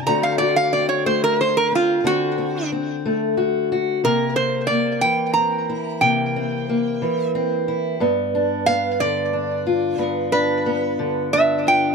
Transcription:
<<
  \new Staff \with { instrumentName = "Resonator guitar played with a steel bar" } { \time 12/8 \key c \major \tempo 4. = 60 bes''16 f''16 d''16 f''16 d''16 cis''16 c''16 bes'16 c''16 bes'16 f'8 fis'4 r2 | bes'8 c''8 d''8 g''8 bes''4 g''2 r4 | r4 f''8 d''4. bes'8 b'4 r8 e''8 g''8 | }
  \new Staff \with { instrumentName = "Steel-string acoustic guitar" } { \time 12/8 \key c \major << { <a c' fis'>8 fis'8 c'4. c'8 c'8 c'8 c'4 fis'8 fis'8 | bes8 c'8 bes4 c'8 e'8 bes8 c'8 bes4 c'8 e'8 | b8 d'8 b4 d'8 f'8 b8 d'8 b4 d'8 f'8 | } \\ { d4. a4. d4. a4. | c4. e4. c4. e4. | g,4. d4. g,4. d4. | } >> }
>>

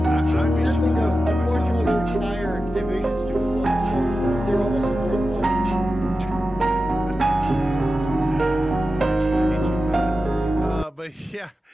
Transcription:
<<
  \new Staff \with { instrumentName = "Ambient pad" } { \time 3/4 \key ges \lydian \tempo 4 = 100 << { ges''2. | f'2.~ | f'2. | ges''2.~ |
ges''2. | aes'2. | } \\ { <bes ees'>2. | <aes c'>2.~ | <aes c'>2. | <ees ees'>2.~ |
<ees ees'>2.~ | <ees ees'>2. | } >> }
  \new Staff \with { instrumentName = "Felt piano" } { \time 3/4 \key ges \lydian ges''4. r8 ees''4 | f''2. | aes''4. r4. | bes''2 bes''4 |
aes''2 bes'4 | c''4. f''4. | }
  \new Staff \with { instrumentName = "Felt piano" } { \clef bass \time 3/4 \key ges \lydian <ees, ges>8 bes,8 aes,8 ges8 ees'8 ges8 | f8 aes8 ges8 aes8 c''8 aes8 | f,8 c8 bes,8 aes8 c''8 aes8 | ges,8 ges8 f8 ges8 bes'8 ges8 |
ges,8 des8 c8 ges4 ges8 | aes,8 ges8 f8 ges8 aes'8 ges8 | }
  \new Staff \with { instrumentName = "Sub bass" } { \clef bass \time 3/4 \key ges \lydian ees,2. | f,,2.~ | f,,2. | ges,,2.~ |
ges,,2. | aes,,2. | }
>>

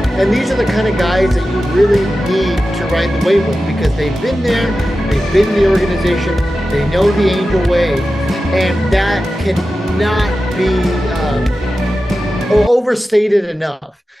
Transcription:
<<
  \new Staff \with { instrumentName = "Tonewheel organ" } { \time 4/4 \key b \dorian \tempo 4 = 95 b'8. b'8. fis'4~ fis'16 a'16 b'8 cis''8~ | cis''4. r4. b'8. cis''16 | d''8. d''8. b'4~ b'16 r16 gis'8. b'16 | cis''8. cis''8. b'4~ b'16 r16 fis'8. a'16 |
b'8. a'8. a'8 b'8 d''4 cis''8 | }
  \new Staff \with { instrumentName = "Overdriven electric guitar" } { \time 4/4 \key b \dorian <b, fis b d' fis'>8 <fis b d' fis'>8 <b, fis b d' fis'>8 <fis b d' fis'>8. <b d' fis'>16 <fis b d' fis'>8 <b, fis b d' fis'>8 <fis b d' fis'>16 <b d' fis'>16 | <a, e a cis' e'>8 <e a cis' e'>8 <a, e a cis' e'>8 <e a cis' e'>8. <a cis' e'>16 <e a cis' e'>8 <a, e a cis' e'>8 <e a cis' e'>16 <a cis' e'>16 | <e gis b e'>8 <e gis b e'>8 <e gis b e'>8 <e gis b e'>8. <gis b e'>16 <e gis b e'>8 <e gis b e'>8 <e gis b e'>16 <gis b e'>16 | <a, e a cis' e'>8 <e a cis' e'>8 <a, e a cis' e'>8 <e a cis' e'>8. <a cis' e'>16 <e a cis' e'>8 <a, e a cis' e'>8 <e a cis' e'>16 <a cis' e'>16 |
<b, fis b d' fis'>8 <fis b d' fis'>8 <b, fis b d' fis'>8 <fis b d' fis'>8. <b d' fis'>16 <fis b d' fis'>8 <b, fis b d' fis'>8 <fis b d' fis'>16 <b d' fis'>16 | }
  \new Staff \with { instrumentName = "Fingered electric bass" } { \clef bass \time 4/4 \key b \dorian b,,8 r16 b,,8. gis,,8. b,,8. gis,,8 r16 b,,16 | a,,8 cis,8 r16 e,8. a,,8 r16 e,16 a,,16 gis,,16 fis,,16 e,,16 | e,,8 r16 e,,8. cis,8. e,,8. cis,8 r16 gis,,16 | a,,8 cis,8 r16 e,8. a,,8 r16 e,8 r16 e,8 |
b,,8 r16 b,,8. gis,,8. b,,8. gis,,8 r16 b,,16 | }
  \new DrumStaff \with { instrumentName = "Drums" } \drummode { \time 4/4 <bd cymr>8 cymr8 <cymr sn>8 cymr8 <bd cymr>8 cymr8 <cymr sn>8 cymr8 | <bd cymr>8 cymr8 <cymr sn>8 cymr8 <bd cymr>8 cymr8 <cymr sn>8 <bd cymr>8 | <cymc bd>8 cymr8 <cymr sn>8 cymr8 <bd cymr>8 cymr8 <cymr sn>8 cymr8 | <bd cymr>8 cymr8 <cymr sn>8 cymr8 <bd cymr>8 cymr8 <cymr sn>8 cymr8 |
<bd cymr>8 cymr8 <cymr sn>8 cymr8 <bd cymr>8 cymr8 <cymr sn>8 cymr8 | }
>>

